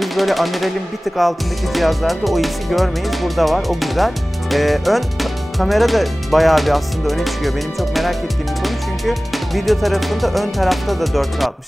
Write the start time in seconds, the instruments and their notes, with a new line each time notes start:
Already playing: string section G3 D4, riser
0.01 tine electric piano D3 A3 F4 G4 C5 E5, string section F4 C5 E5, snare, closed hi-hat, shaker
0.11 snare
0.19 snare, closed hi-hat, shaker
0.25 tine electric piano D3 A3 F4, snare, closed hi-hat, shaker
0.29 tine electric piano G4 C5 E5
0.37 snare, closed hi-hat, shaker
0.45 snare, shaker
0.54 snare, open hi-hat, shaker
0.63 snare, closed hi-hat
1.13 tine electric piano D3 A3 F4 G4 C5 G5
1.39 sub bass A1, string section G3 C4 D5 B5, tine electric piano A3 E4 G4 B4 C5 D5, kick, closed hi-hat, crash, impact, shaker
1.57 closed hi-hat, shaker
1.63 tine electric piano A3 E4 G4 B4, fm electric piano C5, shaker
1.68 tine electric piano C5 D5
1.75 snare, closed hi-hat, shaker
1.84 shaker
1.92 kick, open hi-hat
2.09 closed hi-hat, shaker
2.27 sub bass A1, fm electric piano D5, kick, closed hi-hat
2.35 fm electric piano D5, closed hi-hat
2.44 sub bass E1, snare, closed hi-hat, shaker
2.51 tine electric piano A3 E4 G4 B4 C5 G5, closed hi-hat
2.61 sub bass G1, open hi-hat
2.70 fm electric piano D5
2.77 sub bass C2, tine electric piano C3 A#3 D#4 F4 D5, string section F3 D#4 A#4, kick, closed hi-hat, shaker
2.96 closed hi-hat, shaker
3.01 tine electric piano C3 A#3 D#4, fm electric piano F5, snare, shaker
3.06 tine electric piano F4 D5
3.13 snare, closed hi-hat, shaker
3.22 shaker
3.30 open hi-hat
3.47 sub bass G1, closed hi-hat, shaker
3.64 sub bass A#1, kick, closed hi-hat
3.73 closed hi-hat
3.82 fm electric piano G5, snare, closed hi-hat, shaker
3.89 tine electric piano C3 A#3 D#4 F4 F5, kick, snare, closed hi-hat
3.99 sub bass C2, snare, open hi-hat
4.15 sub bass E2, tine electric piano E3 B3 F#4 G4 A4 D5, string section G3 A4 F#5, kick, closed hi-hat, shaker
4.34 closed hi-hat, shaker
4.39 tine electric piano E3 B3 F#4 G4, shaker
4.44 tine electric piano A4 D5
4.51 snare, closed hi-hat, shaker
4.60 shaker
4.68 kick, open hi-hat
4.85 closed hi-hat, shaker
5.03 sub bass E2, kick, closed hi-hat
5.11 closed hi-hat
5.20 sub bass B1, snare, closed hi-hat, shaker
5.27 tine electric piano E3 B3 F#4 G4 A4 F#5, closed hi-hat
5.37 sub bass D2, open hi-hat
5.53 sub bass D2, tine electric piano D3 A3 F4 G4 C5 E5, string section F3 C4 G4 E5, kick, closed hi-hat, shaker
5.71 closed hi-hat, shaker
5.77 tine electric piano D3 A3 F4 G4, snare, shaker
5.82 tine electric piano C5 E5
5.88 snare, closed hi-hat, shaker
5.97 shaker
6.06 open hi-hat
6.23 sub bass A1, closed hi-hat, shaker
6.32 closed hi-hat
6.39 sub bass D2, tine electric piano D3 A3 F4 G4 C5 E5, kick, closed hi-hat
6.49 closed hi-hat
6.58 snare, closed hi-hat, shaker
6.66 kick, snare, closed hi-hat, shaker
6.75 sub bass D2, snare, open hi-hat
6.91 sub bass A1, string section G3 D5 B5, tine electric piano A3 E4 G4 B4 C5 D5, kick, closed hi-hat, shaker
7.09 closed hi-hat, shaker
7.15 tine electric piano A3 E4 G4 B4, fm electric piano C5, shaker
7.21 tine electric piano C5 D5
7.27 snare, closed hi-hat, shaker
7.35 shaker
7.44 kick, open hi-hat
7.61 closed hi-hat, shaker
7.78 sub bass A1, fm electric piano D5, kick, closed hi-hat
7.87 fm electric piano D5, closed hi-hat
7.96 sub bass E1, snare, closed hi-hat, shaker
8.03 tine electric piano A3 E4 G4 B4 C5 G5, fm electric piano E5, closed hi-hat
8.13 sub bass G1, open hi-hat
8.29 sub bass C2, tine electric piano C3 A#3 D#4 F4 D5, string section F3 D#4 A#4, kick, closed hi-hat, shaker
8.47 fm electric piano G5, closed hi-hat, shaker
8.53 tine electric piano C3 A#3 D#4, snare, shaker
8.58 tine electric piano F4 D5
8.65 snare, closed hi-hat, shaker
8.73 shaker
8.82 fm electric piano A#5, open hi-hat
8.99 sub bass G1, closed hi-hat, shaker
9.08 fm electric piano A#5
9.16 sub bass A#1, kick, closed hi-hat
9.25 closed hi-hat
9.33 snare, closed hi-hat, shaker
9.40 tine electric piano C3 A#3 D#4 F4 F5, kick, snare, closed hi-hat
9.51 sub bass C2, snare, open hi-hat
9.66 sub bass E2, tine electric piano E3 B3 F#4 G4 A4 D5, string section G3 A4 F#5, kick, closed hi-hat, shaker
9.85 closed hi-hat, shaker
9.91 tine electric piano E3 B3 F#4 G4, shaker
9.96 tine electric piano A4 D5
10.03 snare, closed hi-hat, shaker
10.11 shaker
10.20 kick, open hi-hat
10.37 closed hi-hat, shaker
10.54 sub bass E2, kick, closed hi-hat
10.63 closed hi-hat
10.71 sub bass B1, snare, closed hi-hat, shaker
10.79 tine electric piano E3 B3 F#4 G4 A4 F#5, closed hi-hat
10.89 sub bass D2, open hi-hat
11.04 sub bass D2, tine electric piano D3 A3 F4 G4 C5 E5, string section F3 C4 G4 E5, kick, closed hi-hat, shaker
11.24 closed hi-hat, shaker
11.29 tine electric piano D3 A3 F4, snare, shaker
11.33 tine electric piano G4 C5 E5
11.41 snare, closed hi-hat, shaker